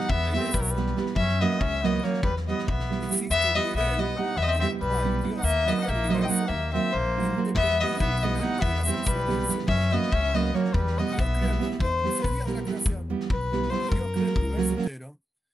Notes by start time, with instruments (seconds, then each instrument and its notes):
Already playing: trumpet D#4, fiddle F#5
0.09 upright bass E2, trumpet B3, fiddle E5, kick
0.22 snare
0.33 nylon-string guitar G3 B3 E4 G4, trumpet C4, fiddle E5, snare
0.44 snare
0.54 upright bass B1, trumpet G3, fiddle B4, kick
0.60 trumpet F#3, fiddle A#4
0.70 trumpet G3, fiddle B4
0.76 nylon-string guitar G3 B3 E4 G4, snare
0.86 snare
0.96 nylon-string guitar G3 B3 E4 G4, snare
1.06 snare
1.16 upright bass F#2, trumpet C#4, fiddle E5, kick
1.28 snare
1.40 nylon-string guitar F#3 A#3 C#4 F#4, trumpet B3, fiddle D#5, snare
1.51 snare
1.59 upright bass C#2, trumpet C#4, fiddle E5, kick
1.82 nylon-string guitar F#3 A#3 C#4 F#4, trumpet B3, fiddle D#5, snare
1.94 snare
2.03 nylon-string guitar F#3 A#3 C#4 F#4, trumpet A#3, fiddle C#5, snare
2.13 snare
2.23 upright bass E2, trumpet G3, fiddle B4, kick
2.36 snare
2.48 nylon-string guitar G3 B3 E4 G4, trumpet B3, fiddle D#5, snare
2.58 snare
2.67 upright bass B1, trumpet B3, fiddle E5, kick
2.80 snare
2.90 nylon-string guitar G3 B3 E4 G4, snare
3.01 snare
3.10 nylon-string guitar G3 B3 E4 G4, snare
3.30 upright bass E2, trumpet B3, fiddle E5
3.54 nylon-string guitar G3 B3 E4 G4, trumpet B3, fiddle D#5
3.74 upright bass B1, trumpet B3, fiddle E5
3.97 nylon-string guitar G3 B3 E4 G4, trumpet B3, fiddle D#5
4.18 nylon-string guitar G3 B3 E4 G4, trumpet D#4, fiddle F#5
4.37 upright bass E2, trumpet B3, fiddle E5
4.42 trumpet B3, fiddle D#5
4.47 trumpet C4, fiddle E5
4.58 nylon-string guitar G3 B3, trumpet C4, fiddle E5
4.62 nylon-string guitar E4 G4
4.80 upright bass B1, trumpet G3, fiddle B4
5.04 nylon-string guitar G3 B3 E4 G4
5.24 nylon-string guitar G3 B3 E4 G4
5.36 trumpet D#4, fiddle F#5
5.43 upright bass D#2, trumpet A#3, fiddle E5
5.66 nylon-string guitar F#3 A#3 D#4 F#4, trumpet B3, fiddle D#5
5.80 trumpet D#4, fiddle F#5
5.85 upright bass A#1, trumpet A#3, fiddle E5
6.08 nylon-string guitar F#3 A#3 D#4 F#4, trumpet A#3 B3, fiddle D#5
6.14 fiddle C5
6.19 trumpet B3, fiddle D#5
6.23 trumpet E4, fiddle G5
6.27 nylon-string guitar F#3 A#3 D#4 F#4, trumpet D#4, fiddle F#5
6.46 upright bass D#2, trumpet A#3, fiddle E5
6.73 nylon-string guitar F#3 A#3 D#4 F#4, trumpet C4, fiddle E5
6.92 upright bass A#1, trumpet A#3, fiddle C5
7.16 nylon-string guitar F#3 A#3 D#4 F#4
7.36 nylon-string guitar F#3 A#3 D#4 F#4
7.55 upright bass E2, trumpet B3, fiddle E5, kick
7.68 snare
7.80 nylon-string guitar G3 B3 E4 G4, trumpet B3, fiddle D#5, snare
7.90 snare
8.00 upright bass B1, trumpet B3, fiddle E5, kick
8.20 nylon-string guitar G3 B3, trumpet B3, fiddle D#5, snare
8.25 nylon-string guitar E4 G4
8.32 snare
8.41 nylon-string guitar G3 B3 E4 G4, trumpet D#4, fiddle F#5, snare
8.52 snare
8.60 upright bass E2, trumpet B3, fiddle E5, kick
8.74 snare
8.85 nylon-string guitar G3 B3 E4 G4, trumpet C4, fiddle E5, snare
8.97 snare
9.06 upright bass B1, trumpet G3, fiddle B4, kick
9.27 nylon-string guitar G3 B3 E4 G4, snare
9.39 snare
9.48 nylon-string guitar G3 B3 E4 G4, snare
9.58 snare
9.68 upright bass F#2, trumpet C#4, fiddle E5, kick
9.80 snare
9.92 nylon-string guitar F#3 A#3 C#4 F#4, trumpet B3, fiddle D#5, snare
10.02 snare
10.12 upright bass C#2, trumpet C#4, fiddle E5, kick
10.33 nylon-string guitar F#3 A#3 C#4 F#4, trumpet B3, fiddle D#5, snare
10.44 snare
10.53 nylon-string guitar F#3 A#3 C#4 F#4, trumpet A#3, fiddle C#5, snare
10.64 snare
10.74 upright bass E2, trumpet G3, fiddle B4, kick
10.87 snare
10.98 nylon-string guitar G3 B3 E4 G4, trumpet B3, fiddle D#5, snare
11.09 snare
11.13 trumpet D#4, fiddle F#5
11.18 upright bass B1, trumpet B3, fiddle E5, kick
11.41 nylon-string guitar G3 B3 E4 G4, snare
11.51 snare
11.59 nylon-string guitar G3 B3 E4 G4, snare
11.71 snare
11.79 upright bass E2, fiddle C5, kick
12.04 nylon-string guitar G3 B3 E4 G4, snare
12.15 snare
12.22 upright bass B1, fiddle B4, kick
12.45 nylon-string guitar G3 B3 E4 G4, fiddle A#4, snare
12.56 snare
12.66 nylon-string guitar G3 B3 E4 G4, snare
12.75 snare
12.86 upright bass E2, kick
13.10 nylon-string guitar G3 B3 E4 G4
13.20 snare
13.30 upright bass B1, fiddle B4, kick
13.52 nylon-string guitar G3 B3 E4 G4, snare
13.62 snare
13.70 nylon-string guitar G3 B3 E4 G4, fiddle C5, snare
13.82 snare
13.88 upright bass F#2, fiddle A#4, kick
14.16 nylon-string guitar F#3 A#3 C#4 F#4, snare
14.26 snare
14.36 upright bass C#2, kick
14.57 nylon-string guitar F#3 A#3 C#4 F#4, snare
14.68 snare
14.76 nylon-string guitar F#3 A#3 C#4 F#4, snare